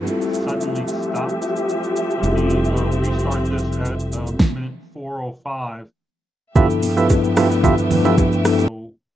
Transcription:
0.00 2.19 A3 medium
0.00 downlifter medium
0.05 4.36 F3 medium
0.05 2.18 G3 medium
0.05 2.19 C4 medium
0.05 2.20 E4 medium
0.05 2.20 F4 medium
0.05 4.36 G4 medium
0.05 4.36 E5 medium
0.05 shaker medium
0.10 2.21 A4 medium
0.21 shaker soft
0.34 shaker medium
0.48 shaker soft
0.61 shaker medium
0.75 shaker medium
0.88 shaker medium
1.03 shaker medium
1.15 shaker medium
1.29 shaker medium
1.42 shaker medium
1.56 shaker medium
1.69 shaker medium
1.83 shaker soft
1.96 shaker medium
2.11 shaker medium
2.22 4.36 F1 medium
2.22 4.35 G3 medium
2.22 4.35 C4 medium
2.22 4.38 C4 medium
2.22 4.36 E4 medium
2.22 4.37 F4 medium
2.22 shaker medium
2.26 2.32 G#4 medium
2.33 4.40 A4 medium
2.38 shaker soft
2.50 shaker medium
2.64 shaker soft
2.77 shaker medium
2.92 shaker soft
3.04 shaker medium
3.19 shaker medium
3.31 shaker medium
3.45 shaker medium
3.58 shaker medium
3.72 shaker medium
3.85 shaker medium
4.00 shaker soft
4.12 shaker medium
4.27 shaker medium
4.39 kick loud
4.39 snare medium
6.55 6.88 G2 medium
6.55 6.88 F3 medium
6.55 8.68 F3 medium
6.55 8.68 A3 medium
6.55 8.68 B3 medium
6.55 6.89 B3 medium
6.55 6.89 D4 medium
6.55 6.89 E4 medium
6.55 6.67 F4 loud
6.55 6.67 G4 medium
6.55 8.68 G4 medium
6.55 6.67 A4 medium
6.55 6.89 A4 medium
6.55 6.67 B4 medium
6.55 8.68 E5 medium
6.55 6.67 E5 loud
6.55 kick loud
6.55 low conga medium
6.55 shaker medium
6.70 shaker soft
6.83 open hi-hat medium
6.83 shaker medium
6.96 7.29 G2 medium
6.96 7.29 F3 medium
6.96 7.29 B3 medium
6.96 7.29 D4 medium
6.96 7.30 E4 medium
6.96 7.07 F4 medium
6.96 7.07 G4 medium
6.96 7.07 A4 medium
6.96 7.07 B4 medium
6.96 7.30 B4 medium
6.96 7.07 E5 medium
6.96 shaker medium
7.09 kick medium
7.09 high bongo medium
7.09 shaker medium
7.24 shaker medium
7.36 7.80 G2 medium
7.36 7.81 F3 medium
7.36 7.81 B3 medium
7.36 7.81 D4 medium
7.36 7.81 E4 medium
7.36 7.48 F4 medium
7.36 7.48 G4 medium
7.36 7.48 A4 medium
7.36 7.48 B4 medium
7.36 7.82 B4 medium
7.36 7.48 E5 medium
7.36 cross-stick medium
7.36 open hi-hat medium
7.36 low bongo medium
7.36 shaker medium
7.51 shaker medium
7.64 7.75 F4 loud
7.64 7.75 G4 medium
7.64 7.75 A4 medium
7.64 7.75 B4 medium
7.64 7.75 E5 loud
7.64 kick loud
7.64 low conga medium
7.64 shaker medium
7.78 shaker medium
7.91 8.34 G2 medium
7.91 8.35 F3 medium
7.91 8.35 B3 medium
7.91 8.35 D4 medium
7.91 8.35 E4 medium
7.91 8.36 B4 loud
7.91 open hi-hat soft
7.91 low conga medium
7.91 shaker medium
8.05 8.15 F4 medium
8.05 8.15 G4 medium
8.05 8.15 A4 medium
8.05 8.15 B4 medium
8.05 8.15 E5 medium
8.05 low bongo medium
8.05 shaker medium
8.18 kick medium
8.18 high bongo medium
8.18 shaker medium
8.32 shaker soft
8.45 8.67 G2 medium
8.45 8.67 F3 medium
8.45 8.67 B3 medium
8.45 8.67 D4 medium
8.45 8.68 E4 medium
8.45 8.68 A4 medium
8.45 cross-stick medium
8.45 open hi-hat medium
8.45 shaker medium
8.59 high bongo soft
8.59 shaker medium

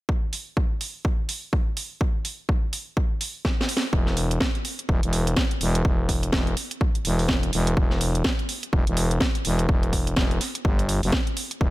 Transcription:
0.09 kick loud
0.33 open hi-hat medium
0.57 kick loud
0.81 open hi-hat medium
1.05 kick loud
1.29 open hi-hat loud
1.53 kick loud
1.77 open hi-hat loud
2.01 kick loud
2.25 open hi-hat loud
2.49 kick loud
2.73 open hi-hat loud
2.97 kick loud
3.21 open hi-hat loud
3.45 kick loud
3.45 snare medium
3.61 snare medium
3.69 open hi-hat loud
3.77 snare medium
3.93 4.39 E1 medium
3.93 kick loud
4.07 snare soft
4.17 open hi-hat medium
4.31 closed hi-hat medium
4.40 kick loud
4.40 snare loud
4.55 closed hi-hat soft
4.65 open hi-hat loud
4.79 closed hi-hat medium
4.89 5.01 E1 loud
4.89 kick loud
5.03 5.35 E1 medium
5.03 closed hi-hat medium
5.13 open hi-hat loud
5.27 closed hi-hat medium
5.37 kick loud
5.37 snare loud
5.51 closed hi-hat medium
5.61 5.83 E1 loud
5.61 open hi-hat loud
5.75 closed hi-hat medium
5.85 6.31 E1 medium
5.85 kick loud
6.09 kick medium
6.09 open hi-hat loud
6.23 closed hi-hat medium
6.32 6.55 E1 medium
6.32 kick loud
6.32 snare loud
6.47 closed hi-hat soft
6.57 open hi-hat loud
6.71 closed hi-hat medium
6.81 kick loud
6.95 closed hi-hat medium
7.05 7.51 E1 medium
7.05 open hi-hat loud
7.19 open hi-hat medium
7.29 kick loud
7.29 snare loud
7.43 closed hi-hat medium
7.53 7.75 E1 loud
7.53 open hi-hat loud
7.67 closed hi-hat medium
7.77 8.23 E1 loud
7.77 kick loud
7.91 snare soft
8.01 open hi-hat loud
8.15 closed hi-hat medium
8.24 kick loud
8.24 snare loud
8.39 closed hi-hat soft
8.49 open hi-hat loud
8.63 closed hi-hat medium
8.73 8.85 E1 loud
8.73 kick loud
8.87 9.19 E1 loud
8.87 closed hi-hat medium
8.97 open hi-hat loud
9.11 closed hi-hat medium
9.20 kick loud
9.20 snare loud
9.35 closed hi-hat medium
9.45 9.67 E1 medium
9.45 open hi-hat loud
9.59 closed hi-hat medium
9.69 10.15 E1 medium
9.69 kick loud
9.83 closed hi-hat soft
9.93 kick medium
9.93 open hi-hat loud
10.07 closed hi-hat medium
10.16 10.39 E1 loud
10.16 kick loud
10.16 snare loud
10.31 closed hi-hat soft
10.40 snare soft
10.40 open hi-hat loud
10.55 closed hi-hat medium
10.65 11.01 G1 loud
10.65 kick loud
10.79 closed hi-hat soft
10.89 open hi-hat loud
11.03 11.11 F#1 medium
11.03 open hi-hat medium
11.12 kick loud
11.12 snare loud
11.27 closed hi-hat medium
11.37 open hi-hat loud
11.51 closed hi-hat medium
11.61 11.70 E1 medium
11.61 kick loud

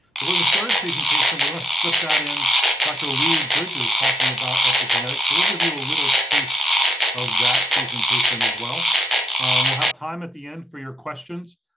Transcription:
0.16 long guiro medium
0.52 short guiro medium
0.69 short guiro medium
0.86 long guiro medium
1.22 short guiro medium
1.39 short guiro medium
1.57 long guiro medium
1.92 short guiro medium
2.10 short guiro medium
2.27 long guiro medium
2.63 short guiro medium
2.80 short guiro medium
2.97 long guiro medium
3.32 short guiro medium
3.50 short guiro medium
3.67 long guiro medium
4.02 short guiro medium
4.20 short guiro medium
4.38 long guiro medium
4.73 short guiro medium
4.90 short guiro medium
5.07 long guiro medium
5.42 short guiro medium
5.60 short guiro medium
5.78 long guiro medium
6.13 short guiro medium
6.31 short guiro medium
6.48 long guiro medium
6.83 short guiro medium
7.00 short guiro medium
7.18 long guiro medium
7.53 short guiro medium
7.71 short guiro medium
7.89 long guiro medium
8.23 short guiro medium
8.41 short guiro medium
8.58 long guiro medium
8.94 short guiro medium
9.11 short guiro medium
9.28 long guiro medium
9.64 short guiro medium
9.82 short guiro medium

